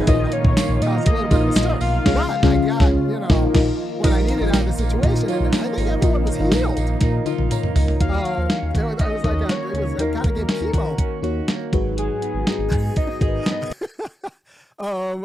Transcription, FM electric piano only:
0.07 A#2 D#4 F4 A#4 C#5
0.15 D#5
1.32 D#4 F4 A#4 F5
2.06 C#3 C#4 F4 G#4 C#5
2.43 C#3 C#4 F4 G#4 C#5
2.80 C#3 C#4 F4 G#4 C#5
3.30 D#4 F4 A#4 D#5
3.55 D#4 F4 A#4 D#5
4.04 A#2 D#4 F4 A#4 D#5
4.41 D#4 F4 A#4 D#5
5.28 D#4 F4 A#4 C#5
6.03 A#2 D#4 F4 A#4 D#5
6.40 D#4 F4 A#4 F5
7.26 D#4 F4 A#4 D#5
7.51 C#5 A#5
7.76 D#5
8.01 D#3 D#4 F#4 A#4 C#5
9.24 D#4 F#4 A#4 C#5
9.99 D#3 D#4 F#4 A#4 D#5
11.22 D#4 F#4 A#4 C#5
11.73 G#2 D#4 F#4 G#4 B4
13.21 D#4 F#4 G#4 A#4
13.28 B4

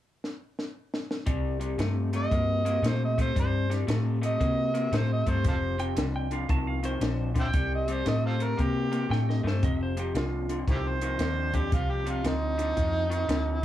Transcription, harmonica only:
2.17 D#5
2.87 C5
3.05 D#5
3.21 C5
3.40 C5
4.25 D#5
4.96 C5
5.13 D#5
5.30 C5
5.48 F4 A4 C5
7.40 C5 E5 G5
7.75 D#5
7.93 C5
8.08 D#5
8.26 F4 A4 C5
8.43 A#4
8.61 G4
10.71 C4 E4 G4
10.88 C5
11.56 G4
11.74 F4
11.91 G4
12.10 F4
12.27 D#4

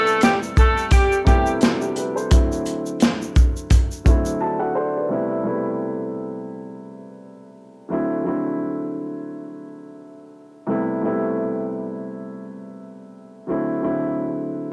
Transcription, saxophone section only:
Already playing: A3 A4
0.23 G3 G4
0.59 A3 A4
0.92 G3 G4
1.26 G3 G4

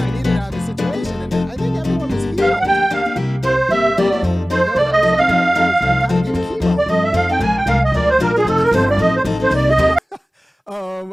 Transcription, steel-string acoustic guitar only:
0.00 B2 F3 B3 D4 G#4 B4
0.24 B2 F3 B3 D4 G#4 B4
0.52 B2 F3 B3 D4 G#4 B4
0.78 B2 F3 B3 D4 G#4 B4
0.93 B3 D4 G#4 B4
1.05 F3 C4 D#4 A4
1.31 F3 C4 D#4 A4
1.58 F3 C4 D#4 A4
1.84 F3 C4 D#4 A4
2.00 C4 D#4 A4
2.10 D3 F3 A#3 D4 G4
2.38 D3 F3 A#3 D4 G4
2.64 D3 F3 A#3 D4 G4
2.90 D3 F3 A#3 D4 G4
3.05 A#3 D4 G4
3.16 C3 G3 A#3 E4 G4
3.43 C3 G3 A#3 E4 G4
3.71 C3 G3 A#3 E4 G4
3.98 C3 G3 A#3 E4 G4
4.12 A#3 E4 G4
4.24 F3 C4 D#4 A4
4.50 F3 C4 D#4 A4
4.76 F3 C4 D#4 A4
5.03 F3 C4 D#4 A4
5.18 C4 D#4 A4
5.29 F3 C4 D#4 A4
5.55 F3 C4 D#4 A4
5.82 F3 C4 D#4 A4
6.09 F3 C4 D#4 A4
6.25 C4 D#4 A4
6.35 F3 C4 D#4 A4
6.62 F3 C4 D#4 A4
6.88 F3 C4 D#4 A4
7.14 F3 C4 D#4 A4
7.29 C4 D#4 A4
7.40 F3 G#3 D4 F4 A#4
7.67 F3 G#3 D4 F4 A#4
7.94 F3 G#3 D4 F4 A#4
8.20 F3 G#3 D4 F4 A#4
8.36 D4 F4 A#4
8.47 F3 C4 D#4 A4
8.73 F3 C4 D#4 A4
8.99 F3 C4 D#4 A4
9.25 F3 C4 D#4 A4
9.40 C4 D#4 A4
9.51 C3 G3 A#3 D#4 G4
9.78 C3 G3 A#3 D#4 G4

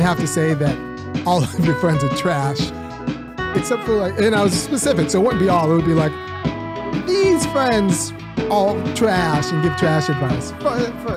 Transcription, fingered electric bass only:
0.01 D2
0.09 A1
0.18 G#1
0.49 A1
0.97 F#1
1.45 F#1
1.94 B1
2.41 D2
2.59 E2
2.90 B1
3.39 E2
3.56 E3
3.87 B1
4.04 F#1
4.34 G#1
4.53 A1
4.82 E2
5.31 E2
5.49 A2
5.79 E2
6.26 F#1
6.45 G#1
6.74 B1
7.24 G#1
7.41 G#2
7.72 B1
7.90 G#1
8.19 A1
8.68 F#1
9.16 B1
9.34 B2
9.64 F#1
10.12 D#2
10.30 E2
10.61 B1
11.08 E2

